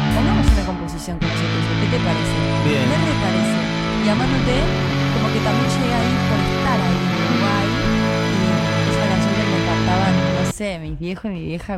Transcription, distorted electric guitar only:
Already playing: A3 D4
1.21 A2 E3 A3
1.95 A2 E3 A3
2.69 A2 E3 A3
3.06 E3 A3
3.42 A2 E3 A3
4.15 F#2 C#3 F#3
4.89 F#2 C#3 F#3
5.62 F#2 C#3 F#3
5.99 C#3 F#3
6.35 F#2 C#3 F#3
7.10 A2 E3 A3
7.83 A2 E3 A3
8.57 A2 E3 A3
8.94 E3 A3
9.31 A2 E3 A3
10.06 F#2 C#3 F#3

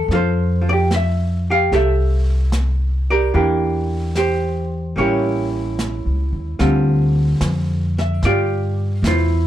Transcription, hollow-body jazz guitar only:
Already playing: G3 C#4 F4
0.12 F4 A4 C5
0.61 F3
0.69 G4 D5
0.94 E5
1.50 G4 F5
1.73 G4 A4 E5
3.10 G4 A#4 D5
3.34 E3 A#3 D4 G4
4.17 G4 C5
4.96 G3 A#3 C#4 E4 G4 C#5
6.59 D3 G3 C4 F4
7.99 E5
8.25 F4 G4 D5
9.06 E4 F4 C5

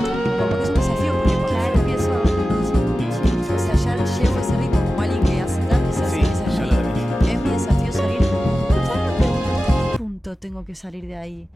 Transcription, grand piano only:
Already playing: F#3 C#4 F4 F#4 G#4 A#4
0.38 F#3 C#4 F4 G#4 C#5
0.74 F3 C4 D#4 G4 G#4
1.12 F3 C4 D#4 G4 G#4
1.73 F3 C4 D#4 G4 G#4
1.98 F3 C4 D#4 G4 G#4
2.37 F3 C4 D#4 G4 G#4
2.74 A#2 A#3 D4 G#4 C5
3.11 A#2 A#3 D4 G#4 C5
3.48 F#3 C#4 F4 G#4 A4
3.56 A#4
3.98 F#3 C#4 F4 G#4 A#4
4.35 F#3 C#4 F4 G#4 A#4
4.72 F3 C4 D#4 G4 G#4
5.09 F3 C4 D#4 G4 G#4
5.71 F3 C4 D#4 G4 G#4
5.95 F3 C4 D#4 G4 G#4
6.21 G4 D#5
6.46 D#4 C5
6.71 A#2 A#3 D4 G#4 C5
7.09 A#2 A#3 D4 G#4 C5
7.45 F#3 C#4 F4 G#4 A4
7.52 A#4
7.94 F#3 C#4 F4 G#4 A#4
8.32 F#3 C#4 F4 G#4 A#4
8.69 F3 C4 D#4 G4 G#4
9.07 F3 C4 D#4 F4 G#4
9.68 F3 C4 D#4 G4 G#4
9.91 F3 C4 D#4 G4 G#4

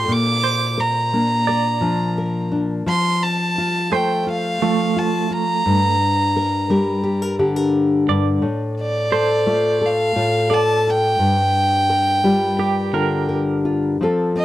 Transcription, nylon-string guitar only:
Already playing: F4
0.08 A#2
0.78 A#4
1.13 A#3 D4
1.49 A#4
1.81 F3 D4
2.18 A#4
2.52 D4
2.86 F3
3.58 F4
3.92 A3 F4
4.27 F4
4.62 F3 F4
4.96 F4
5.30 F4
5.66 G2
6.36 A#4
6.70 G3 A#4
7.04 G4
7.22 A#4
7.39 D3 G4
7.56 A#4
8.08 G2
8.42 A2
9.12 A4
9.46 A3 F4
9.81 A4
10.16 A2 F4
10.51 A4
10.87 F4
11.19 G2
11.90 A#4
12.24 G3 F4
12.59 A#4
12.93 D3 F4
13.29 A#4
13.65 F4
14.01 F3 C4 F4 A4
14.36 C4

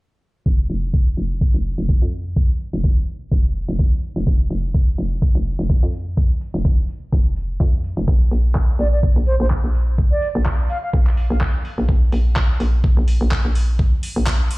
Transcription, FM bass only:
0.46 F1
0.70 F1
1.17 F1
1.54 F1
1.78 F1
2.02 F2
2.73 F1
3.32 F1
3.68 F1
4.16 F1
4.27 F1
4.51 F1
4.98 F1
5.35 F1
5.59 F1
5.83 F2
6.54 F1
7.12 F1
7.60 F2
7.97 F1
8.08 A#1
8.31 A#1
8.79 A#1
9.16 A#1
9.40 A#1
9.64 A#1
10.35 A#1
10.93 A#1
11.30 A#1
11.78 A#1
11.89 A#1
12.12 A#1
12.60 A#1
12.97 A#1
13.21 A#1
13.45 A#1
14.16 A#1

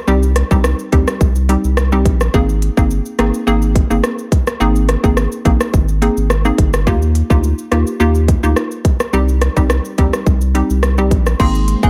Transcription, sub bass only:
0.08 C2
0.51 C2
0.93 D2
1.21 C2
1.64 C2
2.05 A#1
2.34 G#1
2.77 G1
3.19 G#1
3.47 G#1
3.91 G1
4.60 G#1
5.04 G#1
5.46 A#1
5.74 G#1
6.17 G#1
6.58 G1
6.87 D#2
7.30 D2
7.72 D#2
8.00 D#2
8.43 D2
9.13 C2
9.57 C2
9.98 D2
10.27 C2
10.70 C2
11.11 A#1
11.40 G#1
11.83 G1

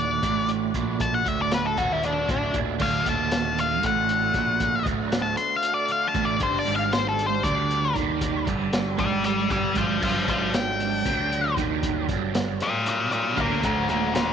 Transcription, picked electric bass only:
Already playing: D#1
0.23 A1
0.75 A#1
1.26 D1
1.77 D#1
2.29 D1
2.54 D#1
2.80 D1
3.06 D#1
3.83 A1
4.34 A#1
4.86 D1
6.15 A1
6.40 G1
6.68 G#1
7.43 D2
7.96 D#2
8.47 G1
8.99 G#1
9.50 G1
9.76 G#1
10.02 G1
10.29 G#1
11.05 D2
11.58 D#2
12.08 G1
13.38 D2
13.63 D1
13.88 D#1

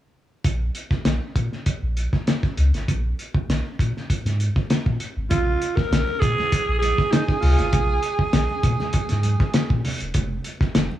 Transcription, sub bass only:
0.45 A#1
0.91 A#1
1.06 A#1
1.36 A#2
1.67 A#1
1.83 A#1
2.58 C#2
2.74 G#1
2.88 A#1
3.35 A#1
3.48 A#1
3.79 A#2
4.10 G#2
4.25 G#2
4.86 A#2
5.17 G#1
5.31 A#1
5.77 A#1
5.91 A#1
6.22 A#2
6.52 A#1
6.68 A#1
7.43 C#2
7.59 G#1
7.73 A#1
8.19 A#1
8.33 A#1
8.63 A#2
8.94 G#2
9.12 G#2
9.70 A#2
10.02 D#1
10.15 F1
10.61 F1
10.76 F1

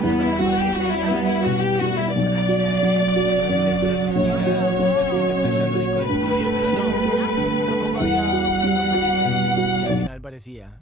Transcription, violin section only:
0.01 B3
0.21 E4
0.39 F#4
0.57 G4
0.74 F#4
0.91 E4
1.09 B3
1.26 E4
1.43 F#4
1.61 G4
1.80 F#4
1.98 E4
2.15 D5
4.15 C#5
6.08 B4
7.99 F#5
9.90 D5

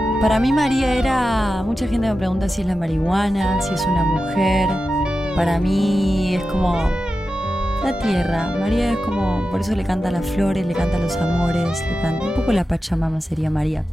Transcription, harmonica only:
Already playing: A#5
0.14 A#5
0.32 G5
0.50 A#5
0.66 G5
3.40 A#5
3.60 F5
3.79 A#5
3.98 A#5
4.17 F5
4.35 A#5
4.52 A#5
4.71 F5
4.88 A#5
5.05 D5
6.36 C5
6.73 B4
7.13 A4
7.29 C#5
7.83 F5
8.02 C5 E5 G5
8.38 F5
8.54 D5
8.92 C#5
9.11 B4
10.74 A4 B4 D5
11.12 F5
11.65 E5
12.20 D5

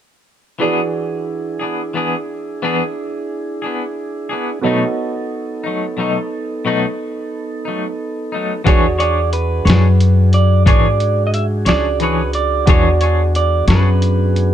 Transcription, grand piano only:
0.60 E3 F#4 G#4 B4 D5
4.61 B3 F#4 A4 C#5 D#5
8.65 F#4 G#4 D5 C#6
12.66 F#4 G#4 D5 C#6

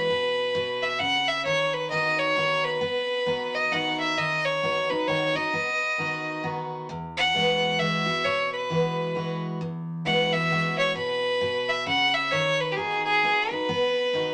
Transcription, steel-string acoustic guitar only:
0.10 B2
0.55 B2
1.00 C#3
1.45 D#3
1.91 D#3 B3 D#4 F#4
2.35 D#3 B3 D#4 F#4
2.81 B3
3.26 D#3 B3 D#4 F#4
3.71 D#3 B3 D#4 F#4
4.17 D#3
4.62 D#3 B3 D#4 F#4
4.90 D#4 F#4
5.08 D#3 B3 D#4 F#4
5.35 D#4 F#4
5.53 B3
5.98 D#3 B3 D#4 F#4
6.43 D#3 B3 D#4 F#4
6.89 E2
7.34 E3 G#3 B3 F#4
7.79 E3 G#3 B3 F#4
8.06 B3 F#4
8.25 B2
8.70 E3 G#3 B3 F#4
9.15 E3 G#3 B3 F#4
9.61 E2
10.05 E3 G#3 B3 F#4
10.33 B3 F#4
10.50 E3 G#3 B3 F#4
10.96 B2
11.41 B2
11.86 C#3
12.32 D#3
12.76 D#3 B3 D#4 F#4
13.23 D#3 B3 D#4 F#4
13.51 D#4 F#4
13.69 B3
14.13 D#3 B3 D#4 F#4

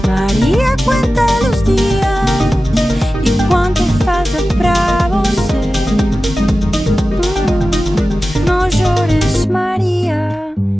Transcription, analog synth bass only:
0.17 G1
0.29 G1
0.42 G1
0.66 G2
0.78 G1
0.91 G1
1.16 G1
1.28 G1
1.41 G1
1.66 G2
1.78 G1
1.90 G1
2.15 G1
2.27 G1
2.40 G1
2.65 G2
2.77 G1
2.90 G1
3.14 G1
3.26 G1
3.39 G1
3.64 G1
3.76 F1
3.89 G1
4.13 G1
4.25 G1
4.38 G1
4.63 G2
4.75 G1
4.88 G1
5.13 G1
5.25 G1
5.37 G1
5.62 G1
5.74 F1
5.87 G1
6.12 G1
6.24 G1
6.37 G1
6.61 G2
6.73 G1
6.86 G1
7.11 G1
7.23 G1
7.36 G1
7.61 G1
7.72 F1
7.85 G1
8.10 G1
8.22 G1
8.35 G1
8.60 G2
8.72 G1
8.85 G1
9.09 G1
9.21 G1
9.34 G1

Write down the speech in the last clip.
María cuenta los días y quanto falta pra você. Mm, no llores, María,